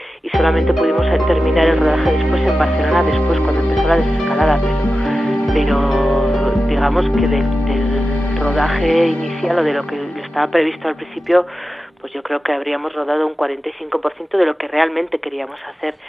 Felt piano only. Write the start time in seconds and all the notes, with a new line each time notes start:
0.34 G3
0.55 C4
0.77 G4
1.19 G3
1.41 C4
1.62 D#4
1.84 G4
2.05 G3
2.27 C4
2.48 G4
2.91 G3
3.12 C4
3.34 D#4
3.55 G4
3.77 G3
3.98 A#3
4.20 G4
4.63 G3
4.84 A#3
5.05 D4
5.27 G4
5.48 G3
5.70 A#3
5.92 G4
6.34 G3
6.55 A#3
6.77 D4
6.98 G4
7.14 G3
7.18 A#3 D4
7.26 G4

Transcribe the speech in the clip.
y solamente pudimos terminar el rodaje después en Barcelona después cuando empezó la desescalada, pero pero digamos que del, del rodaje inicial o de lo que estaba previsto al principio pues yo creo que habríamos rodado un 45% de lo que realmente queríamos hacer.